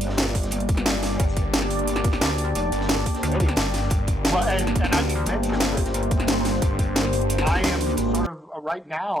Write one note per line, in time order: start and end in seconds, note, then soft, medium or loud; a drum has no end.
0.00 1.18 G1 loud
0.00 8.26 A#3 medium
0.00 8.26 D4 medium
0.00 8.26 G4 medium
0.00 3.89 D5 medium
0.00 closed hi-hat medium
0.09 snare medium
0.18 snare loud
0.18 closed hi-hat medium
0.18 closed hi-hat loud
0.35 kick medium
0.35 closed hi-hat medium
0.35 open hi-hat medium
0.43 snare soft
0.43 closed hi-hat soft
0.51 closed hi-hat loud
0.60 closed hi-hat soft
0.69 kick loud
0.69 closed hi-hat medium
0.77 snare soft
0.77 closed hi-hat soft
0.86 snare loud
0.86 closed hi-hat medium
1.02 snare soft
1.02 closed hi-hat medium
1.02 open hi-hat medium
1.11 snare soft
1.20 1.35 G1 loud
1.20 kick loud
1.20 closed hi-hat medium
1.37 2.20 G1 loud
1.37 kick medium
1.37 closed hi-hat medium
1.54 snare loud
1.54 closed hi-hat medium
1.54 open hi-hat medium
1.62 snare soft
1.70 closed hi-hat medium
1.70 open hi-hat medium
1.79 closed hi-hat soft
1.88 closed hi-hat medium
1.96 snare medium
1.96 closed hi-hat soft
2.04 kick loud
2.04 closed hi-hat medium
2.13 snare soft
2.13 closed hi-hat soft
2.21 2.54 D2 loud
2.21 snare loud
2.21 closed hi-hat medium
2.38 closed hi-hat medium
2.38 open hi-hat medium
2.55 2.71 F1 loud
2.55 closed hi-hat medium
2.55 closed hi-hat loud
2.72 3.05 G1 loud
2.72 closed hi-hat medium
2.81 snare medium
2.89 snare loud
2.89 closed hi-hat medium
3.06 kick medium
3.06 closed hi-hat medium
3.06 open hi-hat medium
3.15 snare soft
3.15 closed hi-hat soft
3.23 3.56 D2 loud
3.23 closed hi-hat medium
3.23 closed hi-hat loud
3.32 closed hi-hat soft
3.40 kick loud
3.40 closed hi-hat medium
3.49 snare soft
3.49 closed hi-hat soft
3.56 3.90 G1 loud
3.56 snare loud
3.56 closed hi-hat medium
3.74 snare soft
3.74 closed hi-hat medium
3.74 open hi-hat medium
3.83 snare soft
3.90 4.07 G1 loud
3.90 8.26 C5 medium
3.90 kick loud
3.90 closed hi-hat loud
3.90 closed hi-hat medium
4.07 4.91 G1 loud
4.07 kick medium
4.07 closed hi-hat medium
4.25 snare loud
4.25 closed hi-hat medium
4.25 open hi-hat medium
4.33 snare soft
4.42 closed hi-hat medium
4.42 open hi-hat medium
4.50 closed hi-hat soft
4.59 closed hi-hat medium
4.67 snare medium
4.67 closed hi-hat soft
4.75 kick loud
4.75 closed hi-hat medium
4.84 snare soft
4.84 closed hi-hat soft
4.92 5.25 D2 loud
4.92 snare loud
4.92 closed hi-hat medium
5.09 closed hi-hat medium
5.09 open hi-hat medium
5.26 6.61 G1 loud
5.26 closed hi-hat medium
5.43 closed hi-hat medium
5.52 snare medium
5.60 snare loud
5.60 closed hi-hat medium
5.77 kick medium
5.77 closed hi-hat medium
5.77 open hi-hat medium
5.85 snare medium
5.85 closed hi-hat soft
5.94 closed hi-hat medium
5.94 closed hi-hat loud
6.03 closed hi-hat soft
6.11 kick loud
6.11 closed hi-hat medium
6.20 snare soft
6.20 closed hi-hat soft
6.27 snare loud
6.27 closed hi-hat medium
6.44 snare soft
6.44 closed hi-hat medium
6.44 open hi-hat medium
6.54 snare soft
6.62 6.78 G1 loud
6.62 kick loud
6.62 closed hi-hat loud
6.79 7.62 G1 loud
6.79 kick medium
6.79 closed hi-hat medium
6.96 snare loud
6.96 closed hi-hat loud
6.96 open hi-hat medium
7.05 snare soft
7.13 closed hi-hat medium
7.13 open hi-hat medium
7.21 closed hi-hat soft
7.30 closed hi-hat loud
7.38 snare medium
7.38 closed hi-hat soft
7.46 kick loud
7.46 snare loud
7.46 closed hi-hat medium
7.46 open hi-hat medium
7.55 snare soft
7.64 7.96 D2 loud
7.64 snare loud
7.64 closed hi-hat medium
7.73 snare loud
7.73 open hi-hat medium
7.81 open hi-hat medium
7.90 closed hi-hat medium
7.97 8.26 G#1 loud
7.97 closed hi-hat medium
8.15 closed hi-hat medium
8.23 snare medium